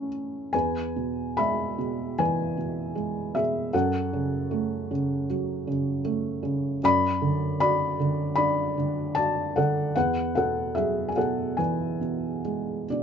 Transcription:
0.00 0.49 A2 medium
0.00 0.51 C#4 medium
0.00 0.49 E4 medium
0.53 3.70 E2 soft
0.53 1.34 B4 medium
0.53 1.40 G#5 medium
0.96 1.77 B2 soft
1.37 2.92 G#3 soft
1.37 2.15 E5 medium
1.37 2.21 B5 medium
1.78 2.56 B2 soft
2.19 3.70 E3 soft
2.19 3.32 B4 medium
2.19 3.38 G#5 medium
2.57 3.34 B2 soft
2.95 3.71 G#3 soft
3.35 3.73 B2 soft
3.35 3.72 G#4 soft
3.35 3.75 E5 medium
3.73 6.79 F#2 medium
3.73 5.26 A4 medium
3.73 5.25 F#5 medium
4.13 4.89 C#3 soft
4.51 6.01 A3 medium
4.91 5.66 C#3 soft
5.30 6.79 F#3 medium
5.67 6.41 C#3 medium
6.05 6.80 A3 medium
6.43 6.81 C#3 soft
6.83 9.91 F#2 medium
6.83 7.56 D5 medium
6.83 7.59 B5 loud
7.22 7.98 D3 medium
7.60 9.12 F#4 medium
7.60 8.33 D5 medium
7.60 8.34 B5 medium
8.00 8.76 D3 soft
8.36 9.92 D4 medium
8.36 9.11 D5 medium
8.36 9.17 B5 medium
8.78 9.55 D3 soft
9.15 9.93 F#4 soft
9.15 9.53 D5 medium
9.15 9.56 A5 medium
9.56 9.94 D3 soft
9.56 9.94 A4 medium
9.56 9.94 F#5 medium
9.96 13.02 E2 medium
9.96 10.33 B4 medium
9.96 10.34 F#5 medium
10.35 11.16 B2 soft
10.35 10.74 A4 medium
10.35 10.72 F#5 medium
10.75 12.41 F#3 soft
10.75 11.07 G#4 soft
10.75 11.10 E5 medium
11.08 11.16 G#5 soft
11.16 11.99 B2 soft
11.16 11.55 A4 soft
11.16 11.59 F#5 medium
11.57 13.02 E3 soft
11.57 12.87 B4 soft
11.57 12.85 G#5 medium
12.01 12.88 B2 soft
12.45 13.02 G#3 soft
12.90 13.02 B2 soft
12.90 13.02 D4 soft
12.90 13.02 D5 medium

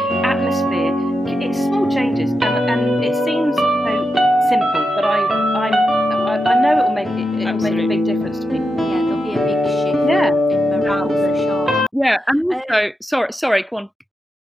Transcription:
0.00 0.10 E4 soft
0.00 2.09 C#5 medium
0.10 1.83 F#2 medium
0.10 1.24 A#3 soft
0.10 0.38 C#4 soft
0.10 2.42 F#4 medium
0.39 1.54 C#4 soft
0.67 2.98 F#3 soft
1.25 2.12 C#3 soft
1.25 2.38 A#3 soft
1.55 2.38 C#4 soft
1.83 2.12 G#2 soft
2.12 2.40 A#2 soft
2.40 2.99 B2 medium
2.40 3.56 B3 soft
2.40 2.70 D4 soft
2.40 4.13 F#4 medium
2.40 3.57 B4 medium
2.70 3.85 D4 soft
2.98 4.13 D3 medium
3.56 4.69 F#2 soft
3.56 4.69 B3 soft
3.56 4.11 D5 medium
3.87 4.43 D4 soft
4.14 4.72 D3 medium
4.14 4.69 F#4 medium
4.14 4.56 F#5 medium
4.44 4.70 D4 soft
4.61 4.73 E5 medium
4.73 7.04 D3 medium
4.73 5.88 D4 medium
4.73 5.01 F#4 medium
4.73 5.03 E5 medium
5.02 6.17 F#4 soft
5.02 5.29 D5 medium
5.30 6.45 A3 medium
5.30 5.72 E5 medium
5.73 5.88 F#5 medium
5.88 7.03 A2 medium
5.88 7.01 D4 medium
5.88 6.45 D5 medium
6.18 6.45 F#4 soft
6.46 7.04 A3 medium
6.46 6.75 F#4 medium
6.46 6.86 F#5 medium
6.76 7.01 F#4 medium
7.04 8.20 A2 medium
7.04 8.21 A3 medium
7.04 7.32 C4 medium
7.04 8.78 E4 medium
7.33 8.49 C4 soft
7.62 8.77 E3 medium
8.20 9.36 E2 medium
8.20 9.93 A3 soft
8.50 9.06 C4 soft
8.77 9.35 E3 soft
8.77 9.37 E4 medium
9.07 9.32 C4 medium
9.35 11.67 D3 medium
9.35 10.51 F#4 medium
9.35 9.65 A4 medium
9.65 10.81 A4 medium
9.94 11.08 D4 medium
10.51 11.63 A2 medium
10.51 11.64 F#4 soft
10.81 11.10 A4 medium
11.09 11.64 D4 medium
11.09 11.39 A4 medium
11.39 11.69 A4 medium
11.67 11.87 A2 medium
11.67 11.87 C4 medium
11.67 11.87 E4 medium
11.67 11.87 A4 medium
11.67 11.87 C5 medium

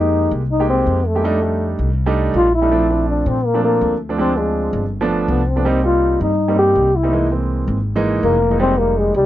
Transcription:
0.00 0.26 F2 medium
0.00 0.40 G#3 medium
0.00 0.40 A#3 medium
0.00 0.32 D#4 loud
0.00 0.41 D#4 medium
0.00 0.41 G4 medium
0.31 0.83 C2 medium
0.51 0.68 D#4 medium
0.60 0.98 G#3 medium
0.60 0.98 A#3 medium
0.60 0.99 D#4 medium
0.60 0.99 G4 medium
0.70 1.08 C4 medium
0.87 1.73 F2 medium
1.06 1.80 A3 medium
1.15 1.21 G#3 medium
1.15 1.22 A#3 medium
1.15 1.22 D#4 medium
1.15 1.22 G4 medium
1.24 1.37 G3 medium
1.24 1.37 A3 medium
1.24 1.37 D4 medium
1.24 1.38 D#4 loud
1.42 1.88 G3 medium
1.42 1.88 A3 medium
1.42 1.88 D4 medium
1.42 1.88 D#4 medium
1.79 2.30 C2 medium
2.06 2.45 G3 medium
2.06 2.45 A3 medium
2.06 2.46 D4 medium
2.06 2.46 D#4 loud
2.34 3.20 A#1 medium
2.34 2.53 F4 loud
2.55 3.05 E4 loud
2.62 2.68 G3 medium
2.62 2.69 A3 medium
2.62 2.69 D4 medium
2.62 2.69 D#4 medium
2.71 2.84 F3 medium
2.71 2.84 A3 medium
2.71 2.85 C4 medium
2.71 2.85 D4 medium
2.90 3.35 F3 medium
2.90 3.35 A3 medium
2.90 3.35 C4 medium
2.90 3.35 D4 medium
3.09 3.29 D4 medium
3.26 3.78 A#2 medium
3.26 3.48 C4 medium
3.46 3.64 A#3 medium
3.54 3.93 F3 medium
3.54 3.93 A3 medium
3.54 3.93 C4 medium
3.54 3.93 D4 medium
3.64 3.98 A#3 medium
3.81 4.68 D2 medium
4.09 4.16 F3 medium
4.09 4.16 A3 medium
4.09 4.16 C4 medium
4.09 4.16 D4 medium
4.18 4.31 F3 medium
4.18 4.32 G#3 medium
4.18 4.32 C4 medium
4.18 4.39 C4 loud
4.18 4.32 D4 medium
4.37 4.82 F3 medium
4.37 4.92 G#3 medium
4.37 4.82 G#3 medium
4.37 4.82 C4 medium
4.37 4.83 D4 medium
4.73 5.25 G1 medium
5.01 5.40 F3 loud
5.01 5.40 A3 medium
5.01 5.40 B3 medium
5.01 5.40 D4 loud
5.28 6.15 C2 medium
5.28 5.49 B3 medium
5.48 5.85 C4 medium
5.56 5.63 F3 medium
5.56 5.63 A3 medium
5.56 5.63 B3 medium
5.56 5.63 D4 medium
5.65 5.78 G3 medium
5.65 5.79 A#3 medium
5.65 5.79 C4 medium
5.65 5.79 D#4 loud
5.84 6.29 G3 medium
5.84 6.29 A#3 medium
5.84 6.29 C4 medium
5.84 6.29 D#4 medium
5.84 6.19 F4 medium
6.21 6.72 G2 medium
6.21 6.56 D#4 medium
6.48 6.87 G3 medium
6.48 6.87 A#3 medium
6.48 6.87 C4 medium
6.48 6.87 D#4 medium
6.58 6.97 G4 loud
6.75 7.62 C2 medium
6.96 7.32 E4 medium
7.03 7.10 G3 medium
7.03 7.10 A#3 medium
7.03 7.10 C4 medium
7.03 7.10 D#4 medium
7.12 7.26 E3 medium
7.12 7.26 G#3 medium
7.12 7.26 A#3 medium
7.12 7.26 D#4 medium
7.31 7.76 E3 medium
7.31 7.76 G#3 medium
7.31 7.76 A#3 medium
7.31 7.77 C4 medium
7.68 8.19 G#1 medium
7.95 8.34 E3 medium
7.95 8.34 G#3 medium
7.95 8.34 A#3 medium
7.95 8.35 D#4 loud
8.23 9.09 F1 medium
8.23 8.58 A#3 loud
8.50 8.57 E3 medium
8.50 8.57 G#3 medium
8.50 8.57 A#3 medium
8.50 8.58 D#4 medium
8.59 8.73 G3 medium
8.59 8.73 G#3 medium
8.59 8.73 A#3 medium
8.59 8.81 C4 loud
8.59 8.73 D#4 medium
8.78 9.23 G3 medium
8.78 9.23 G#3 medium
8.78 9.23 A#3 medium
8.78 8.99 A#3 medium
8.78 9.24 D#4 medium
8.98 9.16 G#3 medium
9.14 9.25 C2 medium
9.14 9.25 G3 medium

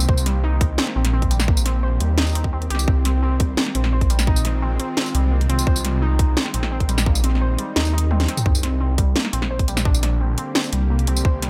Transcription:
0.00 8.42 D#3 medium
0.00 2.84 A#3 medium
0.00 8.42 C4 medium
0.00 2.84 G4 medium
0.00 tambourine medium
0.09 0.77 C2 medium
0.09 0.25 C5 medium
0.09 kick loud
0.17 tambourine medium
0.26 0.36 G3 medium
0.26 snare soft
0.26 closed hi-hat medium
0.44 0.59 D#4 loud
0.61 0.78 D#4 medium
0.61 kick loud
0.61 closed hi-hat medium
0.78 0.94 C4 medium
0.78 snare loud
0.87 snare soft
0.96 1.99 A#1 loud
0.96 1.06 C4 loud
1.05 snare soft
1.05 closed hi-hat medium
1.13 1.30 C4 loud
1.22 kick medium
1.22 closed hi-hat soft
1.31 1.47 G3 medium
1.31 closed hi-hat medium
1.31 tambourine soft
1.40 snare medium
1.40 tambourine medium
1.48 1.58 A#3 medium
1.48 kick loud
1.57 tambourine medium
1.66 1.82 C4 loud
1.66 snare soft
1.66 closed hi-hat medium
1.83 2.00 C5 medium
2.00 2.69 D#2 medium
2.00 2.11 G3 medium
2.00 closed hi-hat medium
2.18 2.34 D#4 loud
2.18 snare loud
2.27 tambourine soft
2.29 tambourine soft
2.33 2.46 C4 medium
2.33 closed hi-hat medium
2.33 tambourine soft
2.44 kick medium
2.53 2.63 C4 medium
2.62 closed hi-hat soft
2.70 2.87 C2 loud
2.70 2.87 G4 loud
2.70 closed hi-hat medium
2.75 snare soft
2.79 tambourine medium
2.88 3.56 C2 medium
2.88 8.42 G#3 medium
2.88 3.04 C4 medium
2.88 5.65 F4 medium
2.88 kick loud
3.05 3.15 C4 loud
3.05 snare soft
3.05 closed hi-hat medium
3.23 3.39 C4 loud
3.40 3.56 G3 medium
3.40 kick loud
3.40 closed hi-hat medium
3.57 3.68 A#3 medium
3.57 snare loud
3.66 snare medium
3.75 4.78 A#1 loud
3.75 3.92 C4 medium
3.75 closed hi-hat medium
3.84 snare medium
3.93 4.09 C5 medium
4.01 kick medium
4.01 closed hi-hat soft
4.10 4.20 G3 medium
4.10 closed hi-hat medium
4.10 tambourine soft
4.19 snare medium
4.19 tambourine medium
4.27 4.43 D#4 loud
4.27 kick loud
4.36 tambourine medium
4.45 4.61 D#4 medium
4.45 snare soft
4.45 closed hi-hat medium
4.62 4.78 C4 medium
4.80 4.90 C4 loud
4.80 closed hi-hat medium
4.97 5.14 C4 loud
4.97 snare loud
5.06 tambourine soft
5.15 5.48 C2 loud
5.15 5.30 G3 medium
5.15 closed hi-hat medium
5.32 5.42 A#3 medium
5.41 closed hi-hat soft
5.49 5.65 C2 loud
5.49 5.66 C4 loud
5.49 closed hi-hat medium
5.59 tambourine medium
5.67 6.35 C2 loud
5.67 8.43 D#4 medium
5.67 5.84 C5 medium
5.67 kick loud
5.76 tambourine medium
5.84 5.95 G3 medium
5.84 snare soft
5.84 closed hi-hat medium
6.02 6.18 D#4 loud
6.19 6.36 D#4 medium
6.19 kick loud
6.19 closed hi-hat medium
6.37 6.52 C4 medium
6.37 snare loud
6.46 snare medium
6.54 7.57 A#1 loud
6.54 6.64 C4 medium
6.54 closed hi-hat medium
6.63 snare medium
6.72 6.88 C4 loud
6.80 kick medium
6.80 closed hi-hat soft
6.89 7.05 G3 medium
6.89 closed hi-hat medium
6.89 tambourine soft
6.98 snare medium
6.98 tambourine medium
7.06 7.17 A#3 medium
7.06 kick loud
7.15 tambourine medium
7.24 7.41 C4 loud
7.24 snare soft
7.24 closed hi-hat medium
7.30 snare soft
7.35 snare soft
7.41 7.58 C5 medium
7.58 7.69 G3 medium
7.58 closed hi-hat medium
7.76 8.27 D#2 medium
7.76 7.92 D#4 loud
7.76 snare loud
7.85 tambourine soft
7.94 8.10 D#4 medium
7.98 closed hi-hat medium
8.11 8.27 C4 medium
8.11 high tom medium
8.20 snare medium
8.20 closed hi-hat soft
8.28 8.39 C4 loud
8.28 snare soft
8.28 closed hi-hat medium
8.37 mid tom medium
8.37 tambourine medium
8.46 9.14 C2 loud
8.46 11.50 D3 medium
8.46 11.50 G3 medium
8.46 11.50 A#3 medium
8.46 8.62 C4 medium
8.46 11.50 G4 medium
8.46 kick loud
8.55 tambourine medium
8.63 8.73 C4 medium
8.63 snare soft
8.63 closed hi-hat medium
8.81 8.97 C4 loud
8.98 9.14 G3 medium
8.98 kick loud
8.98 closed hi-hat medium
9.16 9.26 A#3 medium
9.16 snare loud
9.25 snare medium
9.33 10.37 A#1 medium
9.33 9.50 C4 loud
9.33 closed hi-hat medium
9.42 snare medium
9.51 9.67 C5 medium
9.59 kick medium
9.59 closed hi-hat soft
9.68 9.78 G3 medium
9.68 closed hi-hat medium
9.68 tambourine soft
9.77 snare medium
9.77 tambourine medium
9.85 10.01 D4 loud
9.85 kick loud
9.94 tambourine medium
10.03 10.20 D4 medium
10.03 snare soft
10.03 closed hi-hat medium
10.21 10.36 C4 medium
10.38 10.48 C4 loud
10.38 closed hi-hat medium
10.55 10.72 C4 loud
10.55 snare loud
10.64 tambourine soft
10.73 11.06 C2 medium
10.73 10.89 G3 medium
10.73 closed hi-hat medium
10.90 11.00 A#3 medium
10.99 closed hi-hat soft
11.07 11.24 C2 loud
11.07 11.24 C4 loud
11.07 closed hi-hat medium
11.16 tambourine medium
11.25 11.50 C2 loud
11.25 11.42 C5 medium
11.25 kick loud
11.42 11.50 G3 medium
11.42 snare soft
11.42 closed hi-hat medium

